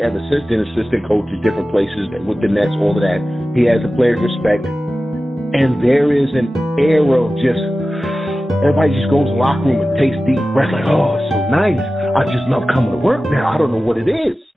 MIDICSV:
0, 0, Header, 1, 2, 480
1, 0, Start_track
1, 0, Key_signature, 1, "minor"
1, 0, Tempo, 1398601
1, 13, Time_signature, 2, 2, 24, 8
1, 494, Tempo, 1188119
1, 974, Tempo, 1015228
1, 1454, Tempo, 995025
1, 2414, Tempo, 949367
1, 5294, Tempo, 974026
1, 6702, End_track
2, 0, Start_track
2, 0, Title_t, "Nylon-string guitar"
2, 0, Program_c, 0, 24
2, 14, Note_on_c, 0, 64, 81
2, 17, Note_on_c, 0, 40, 60
2, 134, Note_on_c, 0, 52, 49
2, 256, Note_on_c, 0, 47, 46
2, 374, Note_off_c, 0, 52, 0
2, 378, Note_on_c, 0, 52, 45
2, 480, Note_off_c, 0, 64, 0
2, 491, Note_off_c, 0, 47, 0
2, 493, Note_on_c, 0, 69, 97
2, 496, Note_on_c, 0, 47, 45
2, 626, Note_off_c, 0, 52, 0
2, 630, Note_on_c, 0, 52, 44
2, 744, Note_off_c, 0, 47, 0
2, 749, Note_on_c, 0, 47, 45
2, 868, Note_on_c, 0, 55, 47
2, 958, Note_off_c, 0, 69, 0
2, 960, Note_off_c, 0, 40, 0
2, 973, Note_off_c, 0, 47, 0
2, 974, Note_off_c, 0, 55, 0
2, 976, Note_on_c, 0, 71, 92
2, 977, Note_off_c, 0, 52, 0
2, 978, Note_on_c, 0, 51, 75
2, 1092, Note_on_c, 0, 54, 56
2, 1216, Note_on_c, 0, 59, 60
2, 1337, Note_on_c, 0, 66, 53
2, 1457, Note_off_c, 0, 54, 0
2, 1463, Note_on_c, 0, 54, 60
2, 1585, Note_off_c, 0, 59, 0
2, 1591, Note_on_c, 0, 59, 56
2, 1677, Note_off_c, 0, 71, 0
2, 1704, Note_off_c, 0, 54, 0
2, 1706, Note_on_c, 0, 72, 94
2, 1710, Note_on_c, 0, 54, 60
2, 1818, Note_off_c, 0, 66, 0
2, 1823, Note_on_c, 0, 66, 58
2, 1919, Note_off_c, 0, 51, 0
2, 1932, Note_off_c, 0, 72, 0
2, 1934, Note_on_c, 0, 71, 113
2, 1939, Note_on_c, 0, 51, 76
2, 1940, Note_off_c, 0, 66, 0
2, 1943, Note_off_c, 0, 54, 0
2, 1944, Note_off_c, 0, 59, 0
2, 2048, Note_on_c, 0, 57, 60
2, 2169, Note_on_c, 0, 59, 59
2, 2281, Note_off_c, 0, 57, 0
2, 2287, Note_on_c, 0, 57, 60
2, 2394, Note_off_c, 0, 71, 0
2, 2399, Note_off_c, 0, 59, 0
2, 2401, Note_on_c, 0, 69, 103
2, 2405, Note_on_c, 0, 59, 61
2, 2516, Note_off_c, 0, 57, 0
2, 2523, Note_on_c, 0, 57, 54
2, 2642, Note_off_c, 0, 59, 0
2, 2648, Note_on_c, 0, 59, 63
2, 2756, Note_off_c, 0, 57, 0
2, 2762, Note_on_c, 0, 57, 61
2, 2865, Note_off_c, 0, 69, 0
2, 2872, Note_off_c, 0, 51, 0
2, 2878, Note_on_c, 0, 71, 118
2, 2882, Note_on_c, 0, 52, 79
2, 2886, Note_off_c, 0, 57, 0
2, 2888, Note_off_c, 0, 59, 0
2, 3005, Note_on_c, 0, 55, 62
2, 3133, Note_on_c, 0, 64, 64
2, 3252, Note_off_c, 0, 64, 0
2, 3254, Note_on_c, 0, 67, 62
2, 3375, Note_off_c, 0, 55, 0
2, 3381, Note_on_c, 0, 55, 65
2, 3506, Note_on_c, 0, 64, 63
2, 3597, Note_off_c, 0, 71, 0
2, 3620, Note_off_c, 0, 55, 0
2, 3625, Note_on_c, 0, 55, 66
2, 3627, Note_on_c, 0, 72, 118
2, 3740, Note_off_c, 0, 67, 0
2, 3746, Note_on_c, 0, 67, 72
2, 3836, Note_off_c, 0, 52, 0
2, 3853, Note_off_c, 0, 72, 0
2, 3862, Note_off_c, 0, 64, 0
2, 3862, Note_on_c, 0, 71, 124
2, 3863, Note_off_c, 0, 55, 0
2, 3863, Note_off_c, 0, 67, 0
2, 3865, Note_on_c, 0, 43, 85
2, 3986, Note_on_c, 0, 55, 70
2, 4100, Note_on_c, 0, 64, 72
2, 4216, Note_on_c, 0, 67, 69
2, 4321, Note_off_c, 0, 71, 0
2, 4339, Note_on_c, 0, 74, 113
2, 4341, Note_on_c, 0, 52, 68
2, 4461, Note_off_c, 0, 55, 0
2, 4467, Note_on_c, 0, 55, 65
2, 4567, Note_off_c, 0, 74, 0
2, 4572, Note_off_c, 0, 64, 0
2, 4578, Note_on_c, 0, 64, 68
2, 4697, Note_off_c, 0, 67, 0
2, 4704, Note_on_c, 0, 67, 67
2, 4795, Note_off_c, 0, 43, 0
2, 4805, Note_off_c, 0, 64, 0
2, 4807, Note_on_c, 0, 72, 120
2, 4808, Note_off_c, 0, 52, 0
2, 4810, Note_on_c, 0, 45, 90
2, 4818, Note_off_c, 0, 55, 0
2, 4818, Note_off_c, 0, 67, 0
2, 4940, Note_on_c, 0, 54, 67
2, 5039, Note_off_c, 0, 72, 0
2, 5053, Note_on_c, 0, 74, 122
2, 5056, Note_on_c, 0, 62, 68
2, 5165, Note_on_c, 0, 66, 69
2, 5275, Note_off_c, 0, 45, 0
2, 5281, Note_off_c, 0, 74, 0
2, 5283, Note_on_c, 0, 79, 121
2, 5286, Note_on_c, 0, 43, 84
2, 5288, Note_off_c, 0, 66, 0
2, 5294, Note_off_c, 0, 62, 0
2, 5295, Note_off_c, 0, 54, 0
2, 5398, Note_on_c, 0, 55, 57
2, 5514, Note_off_c, 0, 79, 0
2, 5516, Note_on_c, 0, 62, 64
2, 5516, Note_on_c, 0, 78, 123
2, 5638, Note_on_c, 0, 67, 67
2, 5749, Note_off_c, 0, 43, 0
2, 5750, Note_off_c, 0, 78, 0
2, 5757, Note_on_c, 0, 76, 116
2, 5759, Note_on_c, 0, 47, 83
2, 5760, Note_off_c, 0, 55, 0
2, 5760, Note_off_c, 0, 62, 0
2, 5761, Note_off_c, 0, 67, 0
2, 5876, Note_on_c, 0, 56, 63
2, 5989, Note_off_c, 0, 76, 0
2, 5995, Note_on_c, 0, 62, 60
2, 5996, Note_on_c, 0, 77, 105
2, 6120, Note_on_c, 0, 68, 58
2, 6223, Note_off_c, 0, 47, 0
2, 6227, Note_off_c, 0, 77, 0
2, 6236, Note_off_c, 0, 56, 0
2, 6237, Note_off_c, 0, 62, 0
2, 6238, Note_on_c, 0, 72, 103
2, 6240, Note_off_c, 0, 68, 0
2, 6244, Note_on_c, 0, 45, 72
2, 6358, Note_on_c, 0, 57, 52
2, 6480, Note_on_c, 0, 64, 57
2, 6613, Note_on_c, 0, 69, 60
2, 6702, Note_off_c, 0, 45, 0
2, 6702, Note_off_c, 0, 57, 0
2, 6702, Note_off_c, 0, 64, 0
2, 6702, Note_off_c, 0, 69, 0
2, 6702, Note_off_c, 0, 72, 0
2, 6702, End_track
0, 0, End_of_file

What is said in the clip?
as assistant, assistant coach at different places with the Nets, all of that. He has a player's respect. And there is an air of just, everybody just goes in the locker room and takes deep breaths like, oh, it's so nice. I just love coming to work now. I don't know what it is.